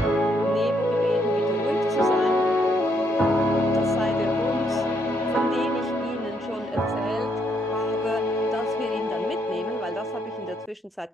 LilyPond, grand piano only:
<<
  \new Staff \with { instrumentName = "Grand piano" } { \time 4/4 \key a \major \tempo 4 = 68 <a cis' e' gis'>2 r8 <a cis' e' gis'>4. | <b cis' e' gis'>2 r8 <b cis' e' gis'>4. | <a cis' e' a'>1 | }
  \new Staff \with { instrumentName = "Grand piano" } { \clef bass \time 4/4 \key a \major <a, e>1 | <cis, gis,>1 | a,,1 | }
>>